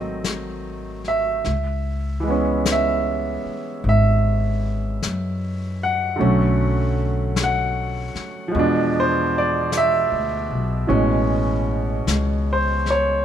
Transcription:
0.00 1.41 G#1 medium
0.00 1.44 D#3 medium
0.00 1.45 F#3 soft
0.00 1.45 A3 medium
0.00 1.45 C4 medium
0.00 1.03 D#5 medium
0.24 brush sweep soft
0.24 snare soft
0.24 hi-hat pedal soft
1.04 2.62 E5 medium
1.04 snare soft
1.44 3.40 C#2 medium
1.44 brush sweep soft
1.44 snare soft
2.20 6.17 E3 medium
2.20 6.19 G#3 soft
2.28 6.21 B3 soft
2.28 6.19 C#4 medium
2.66 brush sweep soft
2.66 snare medium
2.66 hi-hat pedal medium
2.72 3.45 E5 medium
3.45 muted upright bass stroke soft
3.83 4.98 G#1 medium
3.83 brush sweep soft
3.89 5.78 E5 medium
5.02 6.16 F#2 medium
5.02 brush sweep soft
5.02 snare soft
5.02 hi-hat pedal medium
5.83 7.34 F#5 medium
6.16 8.53 D3 soft
6.16 8.53 F#3 soft
6.16 8.54 A3 soft
6.16 brush sweep soft
6.21 8.11 B1 medium
6.21 8.55 C#4 medium
7.36 brush sweep soft
7.36 snare medium
7.36 hi-hat pedal medium
7.44 7.88 F#5 medium
8.15 muted upright bass stroke soft
8.15 snare soft
8.48 10.86 F3 medium
8.48 10.86 G#3 medium
8.54 10.07 E2 medium
8.54 10.87 B2 medium
8.54 brush sweep soft
8.59 10.92 D4 medium
9.00 9.35 C5 medium
9.38 9.74 D5 medium
9.72 brush sweep soft
9.72 snare soft
9.72 hi-hat pedal medium
9.77 10.88 E5 medium
10.12 10.48 D2 medium
10.51 10.87 B1 medium
10.87 12.03 A1 medium
10.87 13.24 B2 soft
10.87 13.24 E3 medium
10.87 13.24 G#3 soft
10.87 13.24 C#4 medium
10.87 brush sweep soft
12.07 13.21 C#2 medium
12.07 brush sweep soft
12.07 snare medium
12.07 hi-hat pedal medium
12.53 12.88 C5 medium
12.86 snare soft
12.90 13.24 C#5 medium

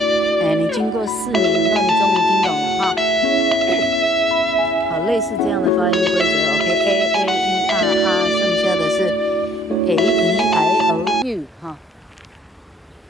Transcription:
0.00 1.30 A3 medium
0.00 1.30 D4 medium
0.00 1.31 E4 medium
0.00 1.31 F#4 medium
0.00 0.77 D5 medium
0.00 1.31 D5 medium
0.80 1.05 F#5 medium
1.07 1.33 B5 medium
1.33 3.19 A3 medium
1.33 3.20 E4 medium
1.33 3.20 F#4 medium
1.33 3.20 G#4 medium
1.33 3.20 C#5 medium
1.33 1.76 E5 medium
1.76 1.89 G#5 medium
1.89 2.15 A5 loud
2.16 2.44 A5 loud
2.43 2.83 F#5 medium
2.84 2.89 F#5 loud
2.98 3.50 E5 loud
3.22 5.35 B3 medium
3.22 5.35 C#4 medium
3.22 5.35 E4 medium
3.22 5.36 G#4 medium
3.22 5.36 C#5 medium
3.51 5.36 E5 medium
4.31 4.56 B5 medium
4.58 4.83 G#5 medium
4.85 5.10 E5 medium
5.12 5.37 E5 medium
5.38 5.66 B3 medium
5.38 5.66 C#4 medium
5.38 5.64 E4 medium
5.38 5.66 G#4 medium
5.38 5.66 C#5 medium
5.38 5.64 F#5 medium
5.65 7.77 A3 medium
5.65 7.78 E4 medium
5.65 7.78 F#4 medium
5.65 7.78 G#4 medium
5.65 7.79 C#5 medium
5.93 6.06 C#5 medium
6.07 6.20 C#5 medium
6.20 6.59 E5 medium
6.61 7.16 E5 medium
7.14 7.19 G#5 loud
7.28 7.70 F#5 loud
7.69 7.83 E5 medium
7.81 9.66 A3 medium
7.81 9.67 D4 medium
7.81 9.67 E4 medium
7.81 9.67 F#4 medium
7.81 9.44 D5 medium
7.81 9.68 D5 medium
9.70 9.95 A3 medium
9.70 9.97 D4 medium
9.70 9.96 E4 medium
9.70 9.97 F#4 medium
9.70 9.98 C#5 medium
9.96 11.22 A3 medium
9.96 11.22 E4 medium
9.96 11.22 F#4 medium
9.96 11.22 G#4 medium
9.96 11.22 C#5 medium
9.96 10.40 E5 medium
10.39 10.52 G#5 medium
10.53 10.79 A5 loud
10.80 10.88 A5 loud
11.07 11.22 G#5 loud

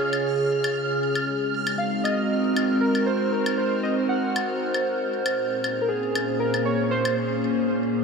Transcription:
0.00 1.03 C#3 medium
0.00 1.03 C#4 medium
0.00 1.03 F4 medium
0.00 0.72 G#4 medium
0.00 2.67 G#4 medium
0.00 1.03 C#5 medium
0.00 7.18 F6 medium
0.13 high woodblock soft
0.64 high woodblock medium
1.03 5.13 G#3 medium
1.15 6.41 D#4 medium
1.15 5.13 F#4 medium
1.15 high woodblock soft
1.35 6.62 C4 medium
1.49 8.03 C5 medium
1.64 6.19 A#4 medium
1.64 high woodblock medium
1.78 2.03 F5 medium
2.04 2.77 D#5 medium
2.04 high woodblock soft
2.56 high woodblock medium
2.81 3.08 A#4 medium
2.95 high woodblock soft
3.06 3.31 C5 medium
3.32 3.59 A#4 medium
3.46 high woodblock medium
3.57 3.85 C5 medium
3.83 3.95 D#5 medium
4.09 4.83 F#5 medium
4.36 high woodblock medium
4.74 high woodblock soft
5.13 8.03 A#2 medium
5.25 8.03 C#4 medium
5.25 8.03 G#4 medium
5.25 high woodblock medium
5.32 8.03 A#3 medium
5.64 high woodblock soft
5.81 5.89 A#4 medium
5.88 6.37 G#4 medium
6.15 high woodblock medium
6.40 6.64 A#4 medium
6.54 high woodblock soft
6.65 6.83 C#5 loud
6.84 6.92 C#5 medium
6.91 7.15 C5 loud
7.05 high woodblock medium

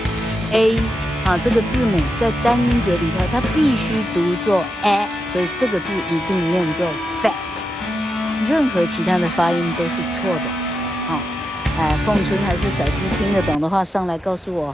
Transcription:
0.05 0.28 A1 medium
0.05 0.29 A2 medium
0.05 0.28 E3 loud
0.05 0.30 A3 loud
0.05 kick loud
0.05 crash loud
0.05 crash medium
0.29 0.52 A1 medium
0.29 0.49 A2 medium
0.29 0.49 E3 medium
0.29 crash medium
0.42 snare soft
0.53 muted overdriven electric guitar stroke medium
0.53 muted picked electric bass stroke soft
0.53 muted distorted electric guitar stroke medium
0.53 snare loud
0.53 crash medium
0.77 1.23 D2 medium
0.77 1.25 D3 medium
0.77 1.26 A3 loud
0.77 1.26 D4 loud
0.77 kick loud
0.77 crash medium
1.02 crash loud
1.26 1.71 A1 medium
1.26 1.73 A2 medium
1.26 1.72 E3 loud
1.26 1.74 A3 loud
1.26 kick loud
1.26 crash medium
1.50 snare loud
1.50 crash medium
1.73 1.97 E2 loud
1.73 1.97 E3 loud
1.73 1.98 B3 loud
1.73 1.98 E4 loud
1.73 kick loud
1.73 crash medium
1.98 2.44 D2 loud
1.98 2.45 D3 medium
1.98 2.46 A3 loud
1.98 2.47 D4 loud
1.98 kick loud
1.98 crash loud
2.23 crash medium
2.46 2.69 C2 medium
2.46 2.70 C3 medium
2.46 2.71 G3 loud
2.46 2.71 C4 loud
2.46 snare loud
2.46 crash medium
2.70 3.16 A1 loud
2.70 3.19 A2 medium
2.70 3.19 E3 medium
2.70 3.19 A3 loud
2.70 kick loud
2.70 crash medium
2.95 crash medium
3.19 3.42 G1 medium
3.19 3.43 G2 medium
3.19 3.42 D3 medium
3.19 3.43 G3 loud
3.19 kick loud
3.19 crash medium
3.42 3.89 A1 loud
3.42 3.91 A2 medium
3.42 3.91 E3 loud
3.42 3.92 A3 loud
3.42 snare loud
3.42 crash medium
3.68 crash medium
3.92 4.39 D3 medium
3.92 4.39 A3 loud
3.92 4.62 D4 medium
3.92 4.41 D4 loud
4.40 4.63 D3 medium
4.40 4.64 A3 medium
4.40 4.65 D4 medium
4.64 4.87 D3 medium
4.64 4.88 A3 medium
4.64 4.89 D4 medium
4.88 5.36 D3 loud
4.88 5.36 A3 medium
4.88 5.37 D4 loud
4.88 5.38 D4 medium
5.37 5.59 D3 medium
5.37 5.60 A3 medium
5.37 5.60 D4 loud
5.37 5.60 F#4 loud
5.60 5.84 D3 loud
5.60 5.84 A3 loud
5.60 5.85 D4 loud
5.60 5.68 F#4 loud
5.85 6.32 A2 loud
5.85 6.32 E3 loud
5.85 6.33 A3 loud
5.85 7.27 E4 medium
6.33 6.56 A2 medium
6.33 6.57 E3 loud
6.33 6.58 A3 medium
6.58 6.81 A2 medium
6.58 6.81 E3 loud
6.58 6.82 A3 loud
6.82 7.29 G2 loud
6.82 7.30 D3 loud
6.82 7.30 G3 loud
7.30 7.53 G2 medium
7.30 7.54 D3 loud
7.30 7.55 G3 loud
7.54 7.78 G2 loud
7.54 7.77 D3 loud
7.54 7.79 G3 loud
7.78 8.26 D3 loud
7.78 8.28 A3 loud
7.78 8.49 A3 loud
7.78 8.28 D4 loud
8.28 8.50 D3 medium
8.28 8.51 A3 medium
8.28 8.52 D4 loud
8.51 8.74 D3 medium
8.51 8.75 A3 medium
8.51 8.76 D4 loud
8.76 9.23 D3 loud
8.76 9.24 A3 loud
8.76 9.25 D4 loud
9.25 9.48 D3 medium
9.25 9.48 A3 loud
9.25 9.62 C4 loud
9.25 9.49 D4 loud
9.49 9.72 D3 loud
9.49 9.72 A3 loud
9.49 9.72 D4 loud
9.62 9.74 B3 loud
9.72 10.21 A2 loud
9.72 10.21 E3 loud
9.72 10.22 A3 loud
9.72 11.15 B3 medium
10.22 10.44 A2 medium
10.22 10.45 E3 loud
10.22 10.46 A3 loud
10.46 10.69 A2 medium
10.46 10.69 E3 medium
10.46 10.69 A3 medium
10.70 11.17 G2 loud
10.70 11.18 D3 loud
10.70 11.19 G3 loud
11.18 11.41 G2 loud
11.18 11.42 D3 loud
11.18 11.42 G3 medium
11.42 11.65 G2 medium
11.42 11.65 D3 loud
11.42 11.66 G3 loud
11.65 11.87 D2 medium
11.65 12.13 D3 loud
11.65 12.14 A3 loud
11.65 12.35 D4 loud
11.65 12.15 D4 loud
11.65 kick loud
11.65 crash loud
11.90 12.11 D2 medium
11.90 kick medium
11.90 open hi-hat medium
12.14 12.35 D2 medium
12.14 12.37 D3 loud
12.14 12.38 A3 medium
12.14 12.38 D4 loud
12.14 snare loud
12.14 open hi-hat medium
12.38 12.59 D2 loud
12.38 12.62 D3 medium
12.38 12.62 A3 medium
12.38 12.62 D4 loud
12.38 open hi-hat medium
12.50 kick medium
12.62 12.84 C3 medium
12.62 13.11 D3 loud
12.62 13.11 A3 medium
12.62 13.12 D4 loud
12.62 13.09 D4 medium
12.62 kick loud
12.62 open hi-hat loud
12.86 13.08 D2 loud
12.86 kick loud
12.86 open hi-hat medium
13.11 13.32 D2 medium
13.11 13.34 D3 medium
13.11 13.35 A3 medium
13.11 13.36 D4 loud
13.11 13.55 F#4 loud
13.11 snare loud
13.11 open hi-hat medium
13.36 13.55 G#1 loud
13.36 13.55 D3 loud
13.36 13.55 A3 loud
13.36 13.55 D4 loud
13.36 open hi-hat medium

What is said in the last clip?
A，啊，这个字母在单音节里头，它必须读作 A，所以这个字一定念作 fat，任何其他的发音都是错的。好，哎，凤春还是小鸡听得懂的话，上来告诉我。